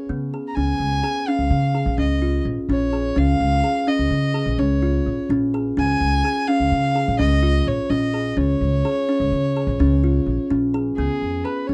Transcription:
0.09 upright bass C#3, kalimba B3
0.34 kalimba G#4
0.48 violin A#5
0.55 upright bass C#2, kalimba C#4, violin G#5
0.79 upright bass C#2
1.04 kalimba G#4
1.27 kalimba C#4, violin F5
1.39 upright bass C#2
1.50 upright bass C#3
1.75 kalimba G#4
1.86 upright bass A#1
1.98 upright bass C#2, kalimba C#4, violin D#5
2.22 kalimba F4
2.45 upright bass A#1
2.69 upright bass A#1, kalimba C#4, violin C#5
2.93 kalimba G#4
3.16 upright bass C#2, kalimba C#4, violin F5
3.40 upright bass C#2
3.64 kalimba G#4
3.87 kalimba C#4, violin D#5
3.99 upright bass C#2
4.10 upright bass C#3
4.34 kalimba G#4
4.46 upright bass A#1
4.58 upright bass C#2, kalimba C#4, violin C#5
4.82 kalimba F4
5.06 upright bass A#1
5.29 upright bass A#1, kalimba C#4
5.54 kalimba G#4
5.77 upright bass C#2, kalimba C#4, violin G#5
6.00 upright bass C#2
6.25 kalimba G#4
6.48 kalimba C#4, violin F5
6.60 upright bass C#2
6.72 upright bass C#3
6.96 kalimba G#4
7.08 upright bass A#1
7.19 upright bass C#2, kalimba C#4, violin D#5
7.43 kalimba F4
7.67 upright bass A#1, violin C#5
7.90 upright bass A#1, kalimba C#4, violin D#5
8.14 kalimba G#4
8.37 upright bass C#2, kalimba C#4, violin C#5
8.61 upright bass C#2
8.85 kalimba G#4
9.09 kalimba C#4
9.20 upright bass C#2
9.32 upright bass C#3
9.56 kalimba G#4
9.67 upright bass A#1
9.79 upright bass C#2, kalimba C#4
10.04 kalimba F4
10.26 upright bass A#1
10.50 upright bass A#1, kalimba C#4
10.74 kalimba G#4
10.96 upright bass C#2, kalimba B3, violin G#4
11.21 upright bass F2
11.44 kalimba G#4, violin B4
11.67 upright bass C#2, kalimba C#4, violin C#5

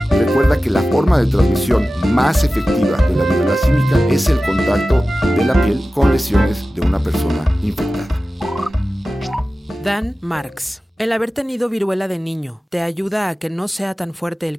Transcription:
0.10 upright bass F2, nylon-string guitar D4 F4 G4, accordion D5, bombo rim, high conga, short guiro
0.27 accordion C5, bombo rim, short guiro
0.43 upright bass F2, bombo low, bombo rim, high conga, long guiro
0.75 nylon-string guitar C4 F4 G4, bombo rim, high conga, short guiro
0.91 bombo rim, high conga, short guiro
1.07 upright bass C2, bombo low, bombo rim, long guiro
1.23 high conga
1.39 upright bass G2, nylon-string guitar C4 F4 G4, bombo low, bombo rim, high conga, low conga, short guiro
1.55 bombo rim, high conga, short guiro
1.71 upright bass D2, accordion E5, bombo low, bombo rim, cowbell, high conga, long guiro
1.87 accordion D5
2.03 nylon-string guitar D4 F4 A4, accordion F5, bombo rim, high conga, short guiro
2.19 accordion E5, bombo rim, high conga, short guiro
2.35 upright bass A1, accordion D5, bombo low, bombo rim, cowbell, long guiro
2.51 accordion E5, high conga
2.66 upright bass F2, nylon-string guitar D4 F4 C5, accordion E5, bombo rim, high conga, low timbale, short guiro
2.83 accordion D5, bombo rim, high conga, short guiro
2.99 upright bass F2, accordion C5, bombo low, bombo rim, cowbell, long guiro
3.15 accordion C5, low conga
3.30 nylon-string guitar C4 F4 G4, bombo rim, high conga, short guiro
3.40 accordion D5
3.46 accordion C5, bombo rim, short guiro
3.62 upright bass C2, bombo low, bombo rim, cowbell, long guiro
3.79 high conga
3.94 upright bass G2, nylon-string guitar C4 F4 A#4, bombo rim, high conga, low conga, low timbale, short guiro
4.11 bombo rim, high conga, short guiro
4.26 upright bass D2, accordion D5, bombo low, bombo rim, cowbell, high conga, long guiro
4.42 accordion E5
4.58 nylon-string guitar D4 F4 A4, bombo rim, high conga, short guiro
4.74 bombo rim, high conga, short guiro
4.90 upright bass A1, accordion F5, bombo low, bombo rim, cowbell, long guiro
5.06 accordion F5, high conga
5.22 upright bass F2, nylon-string guitar D4 F4 A4, bombo rim, high conga, low timbale, short guiro
5.39 accordion G5, bombo rim, high conga, short guiro
5.54 upright bass F2, nylon-string guitar C4 F4 G4, accordion G4 C5 F5, bombo low, high conga, high timbale, long guiro
6.02 upright bass F2, nylon-string guitar C4 F4 G4, accordion G4 C5 F5, bombo low, high conga, high timbale, long guiro
6.34 upright bass A1, nylon-string guitar C4 E4 A4, accordion A4 C5 E5, bombo low, high conga, high timbale, long guiro
6.82 upright bass D2, bombo low, bombo rim, high conga, high timbale, long guiro
7.14 nylon-string guitar D4 F4 A4, bombo rim, high conga, high timbale, short guiro
7.30 bombo rim, high timbale, short guiro
7.46 upright bass F2, bombo low, bombo rim, high timbale, long guiro
7.62 high conga
7.77 upright bass A1, nylon-string guitar D4 F4 A4, bombo rim, high conga, high timbale, low timbale, short guiro
7.94 bombo rim, high conga, high timbale, short guiro
8.10 upright bass F2, bombo low, bombo rim, high conga, high timbale, long guiro
8.41 nylon-string guitar C4 F4 G4, bombo rim, high conga, high timbale, short guiro
8.57 bombo rim, high conga, high timbale, short guiro
8.73 upright bass G2, bombo low, bombo rim, high timbale, long guiro
8.90 high conga
9.05 upright bass C2, nylon-string guitar C4 F4 G4, bombo rim, high conga, high timbale, low timbale, short guiro
9.21 bombo rim, high conga, high timbale, short guiro
9.38 upright bass D2, bombo low, bombo rim, high conga, long guiro
9.69 nylon-string guitar D4 F4 A4, bombo rim, high conga, short guiro
9.85 bombo rim, high conga, short guiro
10.01 upright bass F2, bombo low, bombo rim, long guiro
10.18 high conga
10.33 upright bass C2, nylon-string guitar D4 F4 C5, bombo rim, high conga, short guiro
10.50 bombo rim, short guiro
10.65 upright bass F2, bombo low, bombo rim, long guiro
10.97 nylon-string guitar C4 F4 G4, bombo rim, high conga, short guiro
11.13 bombo rim, high conga, short guiro
11.29 upright bass G2, bombo low, bombo rim, low conga, long guiro
11.45 low conga
11.61 upright bass C2, nylon-string guitar C4 F4 A4, bombo rim, low conga, short guiro
11.77 bombo rim, low conga, short guiro

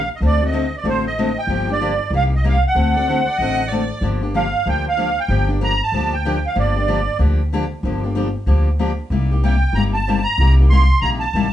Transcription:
0.16 accordion D#5
0.21 upright bass D2, steel-string acoustic guitar D3 A3 C4 F#4 A4
0.26 accordion D5
0.41 steel-string acoustic guitar C4 F#4 A4
0.46 accordion D#5
0.53 steel-string acoustic guitar D3 A3 C4 F#4 A4
0.77 accordion D5
0.84 upright bass A1, steel-string acoustic guitar D3 A3 C4 F#4 A4
0.89 accordion C5
1.07 accordion D#5
1.18 steel-string acoustic guitar D3 A3 C4 F#4 A4
1.38 accordion G5
1.47 upright bass G1, steel-string acoustic guitar D3 F3 A#3 D4 G4
1.68 steel-string acoustic guitar A#3 D4 G4, accordion D5
1.81 steel-string acoustic guitar D3 F3 A#3 D4 G4
2.10 upright bass C2, steel-string acoustic guitar C3 G3 A#3 D#4 G4
2.16 accordion F5
2.36 accordion D#5
2.44 steel-string acoustic guitar C3 G3 A#3 D#4 G4, accordion F5
2.67 accordion F#5
2.75 upright bass D2, steel-string acoustic guitar D3 A3 C4 F#4 A4
2.94 steel-string acoustic guitar A4, violin D5
2.99 steel-string acoustic guitar C4 F#4
3.08 steel-string acoustic guitar D3 A3 C4 F#4 A4, violin C5
3.27 violin D5
3.37 upright bass A1, steel-string acoustic guitar A3, violin D#5
3.41 steel-string acoustic guitar D3 C4 F#4 A4
3.68 steel-string acoustic guitar D3 A3 C4 F#4, violin D5
3.73 steel-string acoustic guitar A4
4.01 upright bass G1, steel-string acoustic guitar D3 F3 A#3 D4 G4
4.23 steel-string acoustic guitar A#3 D4 G4
4.34 steel-string acoustic guitar D3 F3 A#3 D4 G4, accordion F5
4.66 upright bass D2, steel-string acoustic guitar D3 F3 A#3 D4 G4, accordion G5
4.89 accordion F5
4.97 steel-string acoustic guitar D3 F3 A#3 D4 G4
5.20 accordion G5
5.28 upright bass G1, steel-string acoustic guitar D3 F3 A#3 D4 G4
5.49 steel-string acoustic guitar A#3 D4 G4
5.61 steel-string acoustic guitar D3 F3 A#3 D4 G4, accordion A#5
5.83 accordion A5
5.92 upright bass D2, steel-string acoustic guitar D3 F3 A#3 D4 G4
6.14 accordion G5
6.25 steel-string acoustic guitar D3 F3 A#3 D4 G4
6.46 accordion F5
6.55 upright bass G1, steel-string acoustic guitar D3 F3 A#3 D4 G4, accordion D5
6.76 steel-string acoustic guitar A#3 D4 G4
6.88 steel-string acoustic guitar D3 F3 A#3 D4 G4
7.19 upright bass D2, steel-string acoustic guitar D3 F3 A#3 D4 G4
7.53 steel-string acoustic guitar D3 F3 A#3 D4 G4
7.83 upright bass G1, steel-string acoustic guitar D3 F3 A#3 D4 G4
8.04 steel-string acoustic guitar A#3 D4 G4
8.15 steel-string acoustic guitar D3 F3 A#3 D4 G4
8.46 upright bass D2, steel-string acoustic guitar D3 F3 A#3 D4 G4
8.79 steel-string acoustic guitar D3 F3 A#3 D4 G4
9.10 upright bass C2, steel-string acoustic guitar C3 G3 A#3 D#4 G4
9.31 steel-string acoustic guitar A#3 D#4 G4
9.44 steel-string acoustic guitar C3 G3 A#3 D#4 G4, accordion G5
9.73 upright bass G1, steel-string acoustic guitar C3 G3 A#3 D#4, accordion A#5
9.77 steel-string acoustic guitar G4
9.94 accordion A5
10.08 steel-string acoustic guitar C3 G3 A#3 D#4 G4
10.23 accordion A#5
10.38 upright bass C2, steel-string acoustic guitar C3 G3 A#3 D#4 G4
10.60 steel-string acoustic guitar A#3 D#4 G4
10.70 steel-string acoustic guitar C3 G3 A#3 D#4 G4, accordion C6
11.01 upright bass A#1, steel-string acoustic guitar C3 G3 A#3 D#4 G4, accordion A#5
11.20 accordion A5
11.33 upright bass A1, steel-string acoustic guitar C3 G3 A#3 D#4 G4

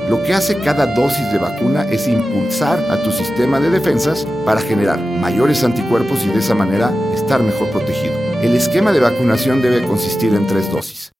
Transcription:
Already playing: ambient pad D2 C3 F4, harp D2 D3, fiddle D5
0.01 harp F3
0.51 harp G2, ambient pad A#2 G3 A4, fiddle F5
1.07 harp D3
1.58 harp G3, fiddle D5
2.14 harp A#3, fiddle C5
2.65 ambient pad D2 C3 F3, harp D2, fiddle D5
3.19 harp A2, fiddle A#4
3.71 harp D3, fiddle A4
3.85 fiddle A#4
3.90 fiddle A4
4.03 fiddle G4
4.08 fiddle A4
4.24 harp F3, fiddle A4
4.71 fiddle G4
4.75 harp F2, ambient pad A2 G3, fiddle F4
5.27 harp C3
5.79 harp F3, fiddle G4
6.28 harp G3, fiddle A#4
6.73 fiddle A#4
6.78 harp D2, ambient pad D2, fiddle A4
7.27 harp A2, fiddle C5
7.73 fiddle D5
7.78 harp D3, fiddle C5
8.27 harp F3
8.33 fiddle D5
8.78 harp F2, ambient pad F3 G3
8.82 fiddle C5
9.29 harp C3
9.35 fiddle D#5
9.39 fiddle D5
9.47 fiddle D#5
9.80 harp F3, fiddle A4
10.30 harp G3, fiddle A#4
10.75 fiddle A#4

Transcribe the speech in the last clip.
Lo que hace cada dosis de vacuna es impulsar a tu sistema de defensas para generar mayores anticuerpos y de esa manera estar mejor protegido. El esquema de vacunación debe consistir en tres dosis.